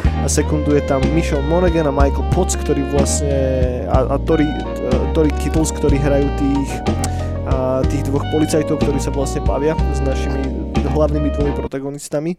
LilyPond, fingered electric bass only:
\new Staff \with { instrumentName = "Fingered electric bass" } { \clef bass \time 12/8 \key ees \mixolydian \tempo 4. = 62 ees,4. c,4. des,4. ees,4. | bes,,4. des,4. bes,,4. f,,4. | g,,4. bes,,4. c,4. des,4. | }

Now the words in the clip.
a sekunduje tam Michelle Monaghan a Michael Potts, ktorí vlastne a, a Tori, uh, Tori Kittles, ktorí hrajú tých a tých dvoch policajtov, ktorí sa vlastne bavia s našimi hlavnými dvomi protagonistami.